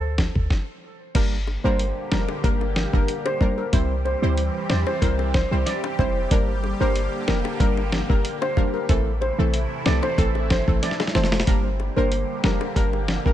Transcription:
Already playing: 808-style bass D2, steel pan A4
0.18 kick, snare
0.35 808-style bass D2, kick
0.50 kick, snare
1.15 808-style bass G1, analog synth pad D3 G3 A#3 G4, synth stab G3 A#3 D4 A#4, kick, closed hi-hat, crash
1.47 high bongo
1.64 808-style bass G1, synth stab G3 A#3 D4 A#4, steel pan C5
1.79 closed hi-hat
2.12 808-style bass F1, synth stab G3 A#3 D4 A#4, steel pan A#4, snare, low bongo
2.29 high bongo
2.44 808-style bass G1, synth stab G3 A#3 D4 A#4, steel pan A#4, kick, closed hi-hat
2.61 high bongo
2.76 snare
2.93 808-style bass G1, synth stab G3 A#3 D4 A#4, steel pan A#4, kick
3.08 closed hi-hat
3.25 steel pan C5, high bongo
3.40 synth stab G3 A#3 D4 A#4, kick, low bongo
3.58 steel pan A#4
3.73 808-style bass C2, analog synth pad E3 C4 G4, synth stab G3 C4 E4 C5, kick, closed hi-hat
4.05 steel pan C5, high bongo
4.22 808-style bass D2, synth stab G3 C4 E4 C5
4.37 closed hi-hat
4.69 808-style bass E2, synth stab G3 C4 E4 C5, steel pan D5, snare, low bongo
4.87 steel pan C5, high bongo
5.02 808-style bass C2, synth stab G3 C4 E4 C5, steel pan A#4, kick, closed hi-hat
5.19 high bongo
5.34 steel pan C5, kick, snare
5.51 808-style bass C2, synth stab G3 C4 E4 C5
5.66 steel pan D5, snare, closed hi-hat
5.84 high bongo
5.99 808-style bass F1, synth stab G3 C4 E4 C5, steel pan C5, kick, low bongo
6.31 808-style bass G1, analog synth pad D3 A#3, synth stab G3 A#3 D4 A#4, kick, closed hi-hat
6.64 high bongo
6.80 808-style bass G1, synth stab G3 A#3 D4 A#4, steel pan C5
6.96 closed hi-hat
7.28 808-style bass F1, synth stab G3 A#3 D4 A#4, steel pan A#4, snare, low bongo
7.45 high bongo
7.60 808-style bass G1, synth stab G3 A#3 D4 A#4, steel pan A#4, kick, closed hi-hat
7.77 high bongo
7.92 snare
8.09 808-style bass G1, synth stab G3 A#3 D4 A#4, steel pan A#4, kick
8.25 closed hi-hat
8.42 steel pan C5, high bongo
8.57 synth stab G3 A#3 D4 A#4, kick, low bongo
8.74 steel pan A#4
8.89 808-style bass A1, analog synth pad C3 E3 A3 E4, synth stab E3 A3 C4 A4, kick, closed hi-hat
9.21 steel pan C5, high bongo
9.38 808-style bass A#1, synth stab E3 A3 C4 A4
9.54 closed hi-hat
9.86 808-style bass C2, synth stab E3 A3 C4 A4, steel pan D5, snare, low bongo
10.03 steel pan C5, high bongo
10.18 808-style bass A1, synth stab E3 A3 C4 A4, steel pan A4, kick, closed hi-hat
10.35 high bongo
10.50 steel pan C5, kick, snare
10.67 808-style bass A1, synth stab E3 A3 C4 A4, kick
10.83 steel pan D5, snare, closed hi-hat
10.91 snare
11.00 snare, high bongo
11.07 snare
11.15 808-style bass F1, synth stab E3 A3 C4 A4, steel pan C5, snare, low bongo
11.24 snare
11.32 snare
11.40 snare
11.47 808-style bass G1, analog synth pad D3 G3 A#3 G4, synth stab G3 A#3 D4 A#4, kick, closed hi-hat
11.80 high bongo
11.96 808-style bass G1, synth stab G3 A#3 D4 A#4, steel pan C5
12.12 closed hi-hat
12.44 808-style bass F1, synth stab G3 A#3 D4 A#4, steel pan A#4, snare, low bongo
12.61 high bongo
12.76 808-style bass G1, synth stab G3 A#3 D4 A#4, steel pan A#4, kick, closed hi-hat
12.93 high bongo
13.08 snare
13.25 808-style bass G1, synth stab G3 A#3 D4 A#4, steel pan A#4, kick

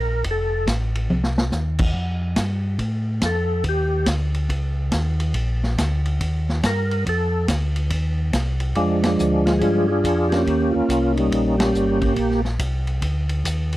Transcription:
Already playing: tonewheel organ A#1 A#4
0.24 tonewheel organ F1, kick, ride
0.31 tonewheel organ A4
0.67 tonewheel organ A1, kick, snare, hi-hat pedal, ride
0.95 ride
1.10 tonewheel organ C2, high tom
1.24 snare
1.38 snare
1.52 tonewheel organ D#2, snare, hi-hat pedal
1.79 kick, crash
1.94 tonewheel organ F2, kick
2.36 tonewheel organ G2, kick, snare, hi-hat pedal, ride
2.79 tonewheel organ A2, kick, ride
3.21 tonewheel organ F2, kick, snare, hi-hat pedal, ride
3.26 tonewheel organ A4
3.64 tonewheel organ D#2, kick, ride
3.69 tonewheel organ G4
4.06 tonewheel organ D2, kick, snare, hi-hat pedal, ride
4.34 ride
4.49 tonewheel organ C#2, kick, ride
4.92 tonewheel organ D#2, kick, snare, hi-hat pedal, ride
5.20 ride
5.34 tonewheel organ A#1, kick, ride
5.63 snare
5.78 tonewheel organ D2, kick, snare, hi-hat pedal, ride
6.05 ride
6.21 tonewheel organ D#2, kick, ride
6.49 snare
6.63 tonewheel organ G2 A#4, kick, snare, hi-hat pedal, ride
6.91 ride
7.06 tonewheel organ F2 A4, kick, ride
7.48 tonewheel organ D2, kick, snare, hi-hat pedal, ride
7.76 ride
7.90 tonewheel organ D#2, kick, ride
8.33 tonewheel organ C2, kick, snare, hi-hat pedal, ride
8.60 ride
8.75 tonewheel organ F2 F3 G#3 D4, kick, ride
9.03 tonewheel organ F3 G#3 D4, snare, ride
9.19 tonewheel organ D2, hi-hat pedal
9.46 tonewheel organ F4, snare, ride
9.59 tonewheel organ G2 D4 G#4, kick, ride
9.63 tonewheel organ F4
9.88 tonewheel organ D4 F4 G#4
10.03 tonewheel organ F2, kick, hi-hat pedal, ride
10.28 tonewheel organ A#3 C#4 G4, snare, ride
10.46 tonewheel organ D#2, kick, ride
10.71 tonewheel organ A#3 F4
10.75 tonewheel organ D#2 C#4
10.88 tonewheel organ C2, kick, hi-hat pedal, ride
11.15 tonewheel organ A#3 D#4, ride
11.19 tonewheel organ G3
11.31 tonewheel organ A#1, kick, ride
11.58 tonewheel organ A#3 C#4 G4, snare, ride
11.74 tonewheel organ G1, hi-hat pedal
12.01 kick, ride
12.16 tonewheel organ A#1, kick, ride
12.31 snare
12.45 snare
12.59 tonewheel organ C2, kick, hi-hat pedal, ride
12.87 ride
13.02 tonewheel organ D2, kick, ride
13.29 ride
13.45 tonewheel organ D#2, kick, hi-hat pedal, ride
13.72 ride

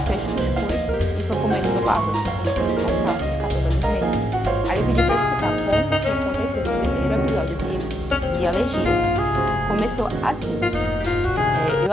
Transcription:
0.06 upright bass A#1, grand piano E3 A3 D4 G4 F5, ride
0.17 snare
0.24 grand piano F3 A#3 D#4 G#4, snare
0.37 upright bass C2, grand piano C5, hi-hat pedal, ride
0.56 grand piano F5, muted upright bass stroke, snare, ride
0.69 upright bass D#2, grand piano D#5, snare, ride
0.88 grand piano A#4, kick
0.99 upright bass F2, hi-hat pedal, ride
1.20 ride
1.31 upright bass C#3, grand piano G#3 C#4 F#4 C5 G#5, ride
1.51 grand piano F#5, snare
1.61 upright bass A#2, grand piano F#3 C4 F4 A#4 G#5, hi-hat pedal, ride
1.75 snare
1.82 grand piano C6, snare
1.94 upright bass G#2, grand piano C#6, ride
2.14 grand piano A#5, snare
2.25 upright bass F#2, grand piano F5, hi-hat pedal, ride
2.44 grand piano C#5, snare, ride
2.56 upright bass F2, grand piano F3 A#3 D#4 G#4 C5, ride
2.67 snare
2.77 grand piano A#4, snare
2.87 upright bass D#2, grand piano F3 A#3 D#4 G#4 C#5, hi-hat pedal, ride
3.07 grand piano F5, snare, ride
3.19 upright bass C#2, grand piano D#5, ride
3.40 grand piano G#4
3.50 upright bass C2, hi-hat pedal, ride
3.69 snare
3.81 upright bass A#1, grand piano A#4 D#5 F5 A#5, ride
4.01 grand piano F3 A#3 D#4 G#4 D#5 F5 G#5, muted upright bass stroke
4.13 upright bass A1, hi-hat pedal, ride
4.32 grand piano F#4 F#5, ride
4.44 upright bass G#1, grand piano F4 C5 C#5 F5, ride
4.64 snare
4.75 upright bass C2, grand piano F3 A#3 D#4 F4, hi-hat pedal, ride
4.95 bass clarinet G#2, tenor saxophone F4, ride
5.07 upright bass A#1, bass clarinet C3, tenor saxophone G#4, ride
5.39 bass clarinet G#2, grand piano F3 A#3 D#4 G#4, tenor saxophone D#4, hi-hat pedal, ride
5.58 ride
5.71 upright bass C#2, bass clarinet G#2, tenor saxophone D#4, ride
5.90 bass clarinet F#2, tenor saxophone D#4
6.02 bass clarinet F2, tenor saxophone C#4, hi-hat pedal, ride
6.21 muted upright bass stroke, ride
6.33 upright bass F2, bass clarinet F2, tenor saxophone C#4, ride
6.52 bass clarinet D#2, tenor saxophone C4
6.64 bass clarinet C#2, grand piano F3 A#3 D#4 G#4, tenor saxophone A#3, hi-hat pedal, ride
6.74 upright bass D#2
6.83 upright bass C2, bass clarinet F2, tenor saxophone C#4, kick, ride
6.96 upright bass C#2
7.15 grand piano D#3 G#3 C#4 F#4
7.28 hi-hat pedal, ride
7.47 ride
7.59 upright bass A#1, grand piano D#3 G#3 C#4 F#4, ride
7.79 snare
7.90 hi-hat pedal, ride
8.01 upright bass C2
8.10 upright bass B1, bass clarinet F2, tenor saxophone C#4, ride
8.21 upright bass F1, bass clarinet D#2, tenor saxophone C4, ride
8.33 snare
8.43 snare
8.53 upright bass B1, bass clarinet F2, tenor saxophone C#4, hi-hat pedal, ride
8.72 bass clarinet F#2, grand piano F3 A#3 D#4 G#4, tenor saxophone D#4, ride
8.84 upright bass A#1, bass clarinet G#2, tenor saxophone F4, ride
9.03 ride
9.15 bass clarinet C3, tenor saxophone G#4, hi-hat pedal, ride
9.35 grand piano G#3 C#4 F#4 C5, ride
9.47 upright bass F1, ride
9.68 grand piano F3 A#3 D#4 G#4
9.78 hi-hat pedal, ride
9.98 ride
10.10 upright bass A#1, grand piano D#3 G#3 C#4 F#4, ride
10.41 upright bass G#1, grand piano F3 A#3 D#4 A#4, hi-hat pedal, ride
10.61 bass clarinet G#2, tenor saxophone F4
10.73 upright bass F1, bass clarinet G#2, tenor saxophone D#4, ride
11.04 bass clarinet G#2, tenor saxophone F4, snare, hi-hat pedal, ride
11.24 bass clarinet A#2, tenor saxophone F#4, kick, ride
11.36 upright bass A#1, bass clarinet C3, grand piano D#3 G#3 C#4 F#4, tenor saxophone G#4, ride
11.56 ride
11.67 bass clarinet C#3, tenor saxophone A#4, hi-hat pedal, ride

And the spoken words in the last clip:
fez cuscuz e foi comer do meu lado. Eu comecei a me coçar e ficar toda vermelha. Aí ele pediu para eu explicar como tinha acontecido o primeiro episódio de, de alergia. Começou assim. É, eu